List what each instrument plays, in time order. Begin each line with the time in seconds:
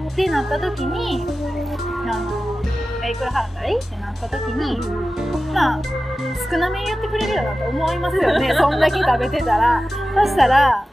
Already playing: tonewheel organ C2
0.10 open hi-hat
0.26 tonewheel organ A#1 G#4, kick, open hi-hat
0.77 tonewheel organ F4, closed hi-hat
1.11 open hi-hat
1.28 tonewheel organ F1 D4, kick, open hi-hat
1.79 tonewheel organ F4, closed hi-hat
1.95 tonewheel organ G#1
2.12 tonewheel organ A1, open hi-hat
2.29 tonewheel organ A#1 G#4, kick, open hi-hat
2.64 tonewheel organ A#4, kick, crash
2.79 tonewheel organ G#1
3.14 open hi-hat
3.31 tonewheel organ F1, kick, open hi-hat
3.81 closed hi-hat
4.16 open hi-hat
4.32 tonewheel organ F1 A4, kick, open hi-hat
4.68 tonewheel organ G#4
4.79 tonewheel organ E4, closed hi-hat
4.84 tonewheel organ F4
5.16 tonewheel organ F#1, hollow-body jazz guitar D#3 A3 D4, open hi-hat
5.33 tonewheel organ C2 D#4, kick, open hi-hat
5.84 tonewheel organ C5, closed hi-hat
6.18 tonewheel organ C3 C5, open hi-hat
6.35 tonewheel organ A1 B4, kick, open hi-hat
6.86 tonewheel organ A4, closed hi-hat
7.21 tonewheel organ C5, snare, ride
7.36 tonewheel organ C2
7.87 closed hi-hat
8.22 tonewheel organ A#1, hollow-body jazz guitar A#3 E4 A4
8.38 tonewheel organ C2 A#4, kick, open hi-hat
8.75 tonewheel organ G#4
8.89 tonewheel organ G4, closed hi-hat
9.23 open hi-hat
9.39 tonewheel organ G1 E4, kick, open hi-hat
9.90 tonewheel organ G4, closed hi-hat
10.24 hollow-body jazz guitar G#3 D4 G4
10.40 tonewheel organ A#1 C5, kick, open hi-hat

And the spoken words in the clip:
ってなった時にあのえいくら払ったらいい？ってなった時に、うんうんまあ、少なめに言ってくれるよなと思いますよね。そんだけ食べてたら。そしたら、